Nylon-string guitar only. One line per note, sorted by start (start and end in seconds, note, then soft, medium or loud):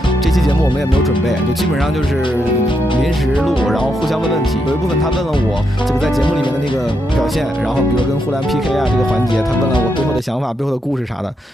0.04 0.90 B2 medium
0.04 0.63 A3 medium
0.04 0.64 D4 medium
0.04 0.64 F#4 medium
0.93 1.79 E3 medium
0.93 1.33 G#3 medium
0.93 1.34 D4 medium
0.93 1.34 F#4 medium
1.37 1.50 G#3 medium
1.37 1.50 D4 medium
1.37 1.50 F#4 medium
1.58 2.21 G#3 medium
1.58 2.21 D#4 medium
1.58 2.21 F#4 medium
1.81 2.67 E3 soft
2.46 3.09 G#3 medium
2.46 3.09 D#4 medium
2.46 3.09 F#4 medium
2.69 3.55 B2 medium
3.14 3.54 G#3 medium
3.14 3.54 D#4 soft
3.14 3.54 F#4 medium
3.57 4.43 A2 medium
3.57 4.01 G3 medium
3.57 4.01 C4 soft
3.57 4.01 E4 medium
4.23 4.86 A3 medium
4.23 4.86 C4 medium
4.23 4.86 F#4 medium
4.45 5.31 D3 medium
4.90 5.18 A3 medium
4.90 5.18 C4 medium
4.90 5.18 F#4 medium
5.34 6.20 G2 medium
5.34 5.77 E3 soft
5.34 5.78 B3 medium
5.34 5.78 D4 medium
6.01 6.63 E3 medium
6.01 6.63 B3 medium
6.01 6.63 D4 medium
6.23 7.08 D3 medium
6.66 7.07 E3 medium
6.66 7.07 B3 medium
6.66 7.07 D4 medium
7.10 7.96 A#2 soft
7.10 7.72 G#3 medium
7.10 7.72 C#4 soft
7.10 7.73 E4 medium
7.75 8.38 G3 medium
7.75 8.38 C#4 medium
7.75 8.38 F#4 medium
7.97 8.84 A2 soft
8.42 8.82 G3 soft
8.42 8.83 C#4 soft
8.42 8.83 F#4 medium
8.86 9.72 G#2 medium
8.86 9.30 F#3 medium
8.86 9.30 B3 soft
8.86 9.30 D#4 medium
9.53 10.15 F#3 medium
9.53 10.15 B3 medium
9.53 10.15 D#4 medium
9.75 10.19 D#3 medium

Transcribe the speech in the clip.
这期节目我们也没有准备，就基本上就是临时录，然后互相问问题。有一部分他问了我这个在节目里面的那个表现，然后比如跟呼兰 PK 啊这个环节，他问了我背后的想法、背后的故事啥的。